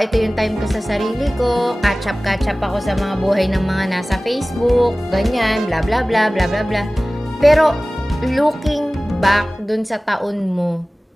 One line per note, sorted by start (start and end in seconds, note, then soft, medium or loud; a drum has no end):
0.12 0.48 F1 medium
0.12 2.40 D#3 medium
0.12 0.43 F3 medium
0.12 2.40 F3 medium
0.12 0.30 G#3 medium
0.12 9.06 G#3 medium
0.12 0.43 C4 medium
0.12 0.28 C4 medium
0.12 9.06 C4 medium
0.12 0.43 D#4 medium
0.12 0.28 D#4 medium
0.12 2.37 F4 medium
0.12 9.06 F4 medium
0.12 0.43 G4 medium
0.12 0.43 G#4 medium
0.12 0.27 G#4 medium
0.12 2.37 F5 loud
0.12 kick loud
0.12 closed hi-hat medium
0.29 muted clean electric guitar stroke soft
0.42 muted clean electric guitar stroke soft
0.42 open hi-hat medium
0.56 0.68 C2 medium
0.56 1.25 F3 medium
0.56 0.69 G#3 soft
0.56 0.65 A#3 medium
0.56 1.25 C4 medium
0.56 0.69 C4 soft
0.56 1.25 D#4 medium
0.56 0.69 D#4 medium
0.56 1.25 G4 medium
0.56 0.65 G4 medium
0.56 0.69 G#4 medium
0.56 1.25 G#4 loud
0.56 0.65 A#4 medium
0.56 closed hi-hat soft
0.69 kick loud
0.69 snare loud
0.69 closed hi-hat medium
0.69 high conga medium
0.85 0.96 G#1 medium
0.85 0.97 G#3 medium
0.85 0.97 C4 medium
0.85 0.97 D#4 medium
0.85 0.98 G#4 medium
0.98 1.12 G#3 medium
0.98 1.08 G#3 medium
0.98 1.12 C4 medium
0.98 1.12 D#4 medium
0.98 1.08 F4 medium
0.98 1.13 G#4 medium
0.98 1.08 C5 medium
0.98 open hi-hat medium
1.13 1.25 G#1 medium
1.13 muted clean electric guitar stroke soft
1.13 closed hi-hat soft
1.26 1.50 C2 medium
1.26 1.44 G#3 medium
1.26 1.43 C4 medium
1.26 1.42 D#4 medium
1.26 1.42 G#4 medium
1.26 kick loud
1.26 closed hi-hat medium
1.26 muted conga soft
1.43 muted clean electric guitar stroke soft
1.54 2.14 F3 medium
1.54 2.15 C4 medium
1.54 2.15 D#4 medium
1.54 2.15 G4 medium
1.54 2.15 G#4 medium
1.54 muted clean electric guitar stroke soft
1.54 open hi-hat medium
1.54 muted conga medium
1.54 low conga medium
1.70 1.83 G#3 medium
1.70 1.83 C4 medium
1.70 1.83 D#4 medium
1.70 1.82 G#4 medium
1.70 closed hi-hat soft
1.83 2.07 G#1 medium
1.83 2.07 A#3 loud
1.83 2.07 G4 loud
1.83 2.07 A#4 loud
1.83 kick loud
1.83 snare loud
1.83 closed hi-hat medium
1.83 high conga medium
1.98 muted clean electric guitar stroke medium
2.11 2.36 A1 medium
2.11 2.29 G#3 medium
2.11 2.26 C4 medium
2.11 2.26 D#4 medium
2.11 2.26 G#4 medium
2.11 open hi-hat medium
2.27 muted clean electric guitar stroke soft
2.27 closed hi-hat soft
2.27 high conga medium
2.39 2.76 A#1 medium
2.39 2.70 A#2 medium
2.39 4.67 D3 medium
2.39 2.58 F3 medium
2.39 2.70 A#3 medium
2.39 4.67 A#3 medium
2.39 2.71 C4 medium
2.39 2.56 C4 medium
2.39 2.55 D4 medium
2.39 2.71 D4 medium
2.39 2.71 G#4 loud
2.39 2.54 G#4 medium
2.39 3.81 G#4 medium
2.39 3.81 G#5 medium
2.39 kick loud
2.39 closed hi-hat medium
2.39 muted conga soft
2.55 muted clean electric guitar stroke soft
2.69 muted clean electric guitar stroke soft
2.69 open hi-hat medium
2.83 2.96 C2 medium
2.83 3.63 A#2 medium
2.83 2.95 F3 medium
2.83 3.63 A#3 medium
2.83 3.63 C4 medium
2.83 2.96 C4 soft
2.83 2.96 D4 medium
2.83 3.63 D4 medium
2.83 2.91 G4 medium
2.83 2.96 G#4 medium
2.83 closed hi-hat soft
2.92 3.67 G#4 medium
2.97 kick loud
2.97 snare loud
2.97 closed hi-hat medium
2.97 high conga medium
3.11 3.25 A#1 medium
3.11 3.24 F3 medium
3.11 3.25 C4 medium
3.11 3.26 D4 medium
3.11 3.26 G#4 medium
3.26 3.40 F3 medium
3.26 3.40 C4 medium
3.26 3.40 D4 medium
3.26 3.39 G#4 medium
3.26 open hi-hat medium
3.41 3.53 C2 medium
3.41 muted clean electric guitar stroke soft
3.41 closed hi-hat soft
3.54 3.78 D2 medium
3.54 3.72 F3 medium
3.54 3.70 C4 medium
3.54 3.69 D4 medium
3.54 3.68 G#4 medium
3.54 kick loud
3.54 closed hi-hat medium
3.54 muted conga medium
3.54 low conga medium
3.70 muted clean electric guitar stroke soft
3.83 4.68 G4 medium
3.83 4.68 G5 medium
3.83 muted clean electric guitar stroke soft
3.83 open hi-hat medium
3.83 muted conga medium
3.98 4.12 F3 medium
3.98 4.11 C4 soft
3.98 4.11 D4 medium
3.98 4.11 G#4 medium
3.98 closed hi-hat soft
4.11 kick loud
4.11 snare loud
4.11 closed hi-hat medium
4.11 high conga medium
4.27 muted clean electric guitar stroke soft
4.41 4.63 E1 loud
4.41 4.58 F3 medium
4.41 4.55 C4 medium
4.41 4.55 D4 medium
4.41 4.54 G#4 medium
4.41 open hi-hat medium
4.55 4.65 A#2 medium
4.55 4.65 A#3 medium
4.55 4.65 C4 medium
4.55 4.65 D4 medium
4.55 4.66 G#4 medium
4.55 muted clean electric guitar stroke soft
4.55 closed hi-hat soft
4.55 high conga medium
4.68 5.04 F1 medium
4.68 6.94 D#3 medium
4.68 4.98 F3 medium
4.68 6.94 F3 medium
4.68 4.90 G#3 medium
4.68 4.99 C4 medium
4.68 4.84 C4 medium
4.68 4.99 D#4 medium
4.68 4.84 D#4 medium
4.68 6.09 F4 medium
4.68 4.99 G4 medium
4.68 4.83 G#4 medium
4.68 4.99 G#4 loud
4.68 6.08 F5 loud
4.68 kick loud
4.68 closed hi-hat medium
4.68 muted conga soft
4.84 muted clean electric guitar stroke soft
4.98 muted clean electric guitar stroke soft
4.98 open hi-hat medium
5.11 5.23 C2 medium
5.11 5.80 F3 medium
5.11 5.26 G#3 medium
5.11 5.21 A#3 medium
5.11 5.81 C4 medium
5.11 5.26 C4 medium
5.11 5.81 D#4 medium
5.11 5.25 D#4 medium
5.11 5.81 G4 medium
5.11 5.21 G4 medium
5.11 5.81 G#4 loud
5.11 5.25 G#4 medium
5.11 5.21 A#4 medium
5.11 closed hi-hat soft
5.24 kick loud
5.24 snare loud
5.24 closed hi-hat medium
5.24 high conga medium
5.41 5.52 G#1 medium
5.41 5.54 G#3 medium
5.41 5.54 C4 medium
5.41 5.55 D#4 medium
5.41 5.56 G#4 medium
5.54 5.64 G#3 medium
5.54 5.68 G#3 medium
5.54 5.69 C4 medium
5.54 5.69 D#4 medium
5.54 5.64 F4 medium
5.54 5.69 G#4 medium
5.54 5.64 C5 medium
5.54 open hi-hat medium
5.69 5.81 G#1 medium
5.69 muted clean electric guitar stroke soft
5.69 closed hi-hat soft
5.83 6.06 C2 medium
5.83 6.00 G#3 medium
5.83 5.98 C4 medium
5.83 5.98 D#4 medium
5.83 5.97 G#4 medium
5.83 kick loud
5.83 closed hi-hat medium
5.83 muted conga medium
5.98 muted clean electric guitar stroke medium
6.11 6.70 F3 medium
6.11 6.70 C4 medium
6.11 6.71 D#4 medium
6.11 6.95 G#4 medium
6.11 6.71 G#4 medium
6.11 6.71 A#4 medium
6.11 6.95 G#5 medium
6.11 muted clean electric guitar stroke medium
6.11 open hi-hat medium
6.11 muted conga soft
6.11 low conga medium
6.26 6.40 G#3 soft
6.26 6.40 C4 medium
6.26 6.39 D#4 medium
6.26 6.39 G#4 medium
6.26 closed hi-hat soft
6.40 6.62 G#1 medium
6.40 6.63 F3 medium
6.40 6.63 D#4 loud
6.40 6.63 G#4 loud
6.40 kick loud
6.40 snare loud
6.40 closed hi-hat medium
6.40 high conga medium
6.55 muted clean electric guitar stroke soft
6.68 6.92 A1 medium
6.68 6.85 G#3 medium
6.68 6.84 C4 medium
6.68 6.82 D#4 medium
6.68 6.82 G#4 medium
6.68 open hi-hat medium
6.83 muted clean electric guitar stroke soft
6.83 closed hi-hat soft
6.83 high conga medium
6.96 7.32 A#1 medium
6.96 7.26 A#2 medium
6.96 9.06 D3 medium
6.96 7.14 F3 medium
6.96 7.26 A#3 medium
6.96 9.06 A#3 medium
6.96 7.26 C4 medium
6.96 7.13 C4 medium
6.96 7.26 D4 medium
6.96 7.12 D4 medium
6.96 7.27 G#4 loud
6.96 7.12 G#4 medium
6.96 8.63 A#4 medium
6.96 8.63 A#5 loud
6.96 kick loud
6.96 closed hi-hat medium
6.96 muted conga soft
7.13 muted clean electric guitar stroke soft
7.26 muted clean electric guitar stroke medium
7.26 open hi-hat medium
7.39 7.52 C2 medium
7.39 8.18 A#2 medium
7.39 7.52 F3 medium
7.39 8.18 A#3 medium
7.39 8.18 C4 medium
7.39 7.53 C4 medium
7.39 8.18 D4 medium
7.39 7.53 D4 medium
7.39 7.52 G#4 medium
7.39 8.18 G#4 medium
7.39 closed hi-hat soft
7.52 kick loud
7.52 snare loud
7.52 closed hi-hat medium
7.52 high conga medium
7.68 7.80 A#1 medium
7.68 7.80 F3 medium
7.68 7.81 C4 medium
7.68 7.81 D4 medium
7.68 7.81 G#4 medium
7.81 7.95 F3 medium
7.81 7.95 C4 medium
7.81 7.96 D4 medium
7.81 7.96 G#4 medium
7.81 open hi-hat medium
7.96 8.08 C2 medium
7.96 muted clean electric guitar stroke soft
7.96 closed hi-hat soft
8.10 8.33 D2 medium
8.10 8.28 F3 medium
8.10 8.26 C4 medium
8.10 8.25 D4 medium
8.10 8.25 G#4 medium
8.10 kick loud
8.10 snare medium
8.10 muted conga soft
8.10 low conga medium
8.25 muted clean electric guitar stroke medium
8.25 snare medium
8.39 muted clean electric guitar stroke soft
8.39 muted conga medium
8.54 8.66 F3 medium
8.54 8.66 C4 medium
8.54 8.66 D4 medium
8.54 8.66 G#4 medium
8.54 high tom medium
8.66 9.23 G#4 medium
8.66 9.23 G#5 medium
8.66 kick loud
8.66 mid tom medium
8.66 high conga medium
8.82 muted clean electric guitar stroke medium
8.94 9.18 E1 medium
8.94 9.12 F3 medium
8.94 9.10 C4 medium
8.94 9.10 D4 medium
8.94 9.09 G#4 medium
8.94 floor tom loud
9.09 9.19 A#2 medium
9.09 9.19 A#3 medium
9.09 9.19 C4 medium
9.09 9.19 D4 medium
9.09 9.20 G#4 loud
9.09 muted clean electric guitar stroke soft
9.09 floor tom medium
9.09 high conga medium
9.22 9.50 F1 medium
9.22 9.49 D#3 medium
9.22 9.49 F3 medium
9.22 9.43 F3 medium
9.22 9.50 G#3 medium
9.22 9.41 G#3 medium
9.22 9.49 C4 medium
9.22 9.42 C4 medium
9.22 9.49 D#4 medium
9.22 9.43 D#4 medium
9.22 9.42 D#4 medium
9.22 9.50 F4 medium
9.22 9.51 F4 medium
9.22 9.49 G4 medium
9.22 9.49 G#4 medium
9.22 9.43 G#4 loud
9.22 9.42 G#4 medium
9.22 9.51 D#5 medium
9.22 9.51 G#5 loud
9.22 snare loud
9.22 floor tom medium
9.22 crash medium
9.22 muted conga medium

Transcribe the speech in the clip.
Ito yung time ko sa sarili ko. Catch up, catch up ako sa mga buhay ng mga nasa Facebook. Ganyan, bla bla bla, bla bla bla. Pero, looking back dun sa taon mo,